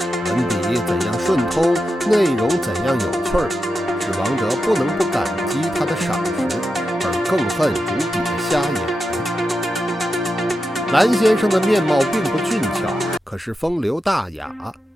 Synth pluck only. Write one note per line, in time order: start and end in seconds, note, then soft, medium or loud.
0.00 0.08 F4 medium
0.13 0.24 F4 loud
0.26 0.36 F4 loud
0.38 0.45 F4 medium
0.51 0.61 F4 loud
0.63 0.74 F4 medium
0.76 0.83 F4 medium
0.88 0.99 F4 loud
1.01 1.11 F4 loud
1.13 1.20 F4 medium
1.26 1.36 F4 medium
1.38 1.49 F4 loud
1.51 1.58 F4 medium
1.63 1.74 F4 loud
1.76 1.86 F4 loud
1.88 1.95 F4 medium
2.01 2.11 F4 loud
2.13 2.24 F4 loud
2.26 2.33 F4 medium
2.38 2.49 F4 loud
2.50 2.61 F4 loud
2.63 2.70 F4 medium
2.75 2.86 F4 loud
2.88 2.99 F4 loud
3.01 3.08 F4 medium
3.13 3.24 F4 loud
3.26 3.36 F4 medium
3.38 3.45 F4 medium
3.51 3.61 F4 medium
3.63 3.74 F4 loud
3.75 3.83 F4 medium
3.88 3.99 F4 loud
4.00 4.11 F4 loud
4.13 4.20 F4 medium
4.25 4.36 F4 loud
4.38 4.49 F4 loud
4.50 4.58 F4 medium
4.63 4.74 F4 loud
4.75 4.86 F4 loud
4.88 4.95 F4 medium
5.01 5.11 F4 loud
5.13 5.24 F4 loud
5.25 5.33 F4 medium
5.38 5.49 F4 loud
5.50 5.61 F4 loud
5.63 5.70 F4 medium
5.75 5.86 F4 loud
5.88 5.98 F4 loud
6.00 6.11 F3 loud
6.13 6.24 F4 loud
6.25 6.33 F4 medium
6.38 6.45 C4 medium
6.50 6.58 F4 medium
6.63 6.67 C4 medium
6.75 6.86 F4 loud
6.88 6.95 F4 medium
7.00 7.11 F4 loud
7.13 7.24 F4 loud
7.25 7.33 F4 medium
7.38 7.49 F4 loud
7.50 7.61 F4 medium
7.63 7.70 F4 medium
7.76 7.86 F4 loud
7.88 7.99 F4 loud
8.01 8.08 F4 medium
8.13 8.24 F4 loud
8.26 8.36 F4 loud
8.38 8.45 F4 medium
8.51 8.61 F4 loud
8.63 8.74 F4 loud
8.76 8.83 F4 medium
8.88 8.99 F4 loud
9.00 9.11 F4 loud
9.13 9.20 F4 medium
9.26 9.36 F4 medium
9.38 9.49 F4 loud
9.51 9.58 F4 medium
9.63 9.74 F4 loud
9.76 9.86 F4 loud
9.88 9.95 F4 medium
10.01 10.11 F4 loud
10.13 10.24 F4 loud
10.26 10.33 F4 medium
10.38 10.49 F4 loud
10.50 10.61 F4 loud
10.63 10.70 F4 medium
10.75 10.86 F4 loud
10.88 10.99 F4 loud
11.00 11.08 F4 medium
11.13 11.24 F4 loud
11.25 11.36 F4 loud
11.38 11.45 F4 medium
11.50 11.61 F4 medium
11.63 11.74 F4 loud
11.76 11.83 F4 medium
11.88 11.99 F4 loud
12.01 12.11 F4 loud
12.13 12.20 F4 medium
12.25 12.36 F4 loud
12.38 12.49 F4 loud
12.51 12.58 F4 medium
12.63 12.74 F4 loud
12.76 12.86 F4 loud
12.88 12.95 F4 medium
13.00 13.11 F4 loud
13.13 13.17 F4 loud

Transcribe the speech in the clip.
文笔怎样顺通，内容怎样有趣儿。使王德不能不感激他的赏识，而更恨主笔的瞎眼。蓝先生的面貌并不俊俏，可是风流大雅，